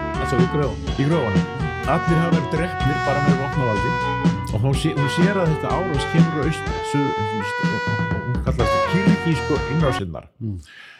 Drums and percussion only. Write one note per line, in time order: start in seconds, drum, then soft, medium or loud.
0.14 kick medium
0.14 closed hi-hat medium
0.38 snare loud
0.38 closed hi-hat medium
0.62 kick medium
0.62 open hi-hat medium
0.87 kick loud
0.87 crash medium
1.11 closed hi-hat medium
1.35 snare loud
1.35 closed hi-hat medium
1.59 kick medium
1.59 closed hi-hat medium
1.83 kick medium
1.83 closed hi-hat loud
2.08 kick medium
2.08 closed hi-hat medium
2.32 snare loud
2.32 closed hi-hat medium
2.56 kick medium
2.56 closed hi-hat medium
2.80 kick loud
2.80 closed hi-hat medium
3.04 closed hi-hat medium
3.28 snare loud
3.28 closed hi-hat medium
3.52 kick medium
3.52 closed hi-hat medium
3.76 kick medium
3.76 closed hi-hat loud
4.01 closed hi-hat medium
4.25 snare loud
4.25 closed hi-hat medium
4.49 kick medium
4.49 closed hi-hat medium
4.73 kick loud
4.73 closed hi-hat medium
4.97 closed hi-hat medium
5.21 snare loud
5.21 closed hi-hat medium
5.46 kick medium
5.46 closed hi-hat medium
5.70 kick medium
5.70 closed hi-hat medium
5.94 kick loud
5.94 closed hi-hat medium
6.18 snare loud
6.18 closed hi-hat medium
6.43 kick loud
6.43 closed hi-hat medium
6.66 kick loud
6.66 crash medium
7.63 snare medium
7.87 high tom medium
7.99 high tom medium
8.11 mid tom medium
8.35 floor tom medium
8.47 floor tom medium
8.59 kick loud
8.59 crash loud
8.83 ride medium
9.07 snare loud
9.07 ride medium
9.32 ride medium
9.55 kick medium
9.55 ride medium
9.80 kick medium
9.80 ride medium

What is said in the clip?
altså í gröfunum? Í gröfunum. Allir hafa verið drefnir bara með vopnavaldi. Og þá sé, hún sér að þetta árás kemur á austri og, og, og hún kallar þetta kyrkísku innrásinnar mm.